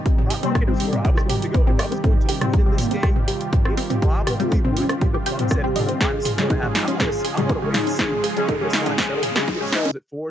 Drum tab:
HH |x-oxx-oxx-oxx-ox|x-oxx-oxx-oxx-ox|x-oxx-oxx-oxx-ox|x-oxx-oxx-oxx-ox|
SD |----r----r----r-|---r----r----r--|--r----r----r---|o--o--o-o-----o-|
T2 |-o--o--o--o--o--|o--o--o--o--o--o|--o--o--o--o--o-|--o--o--o--o--o-|
BD |o---o---o---o---|o---o---o---o---|o---o---o---o---|o---o---o---o---|

HH |x-oxx-oxx-oxx-ox|
SD |o-----o-o--o--o-|
T2 |-o--o--o--o--o--|
BD |o---o---o---o---|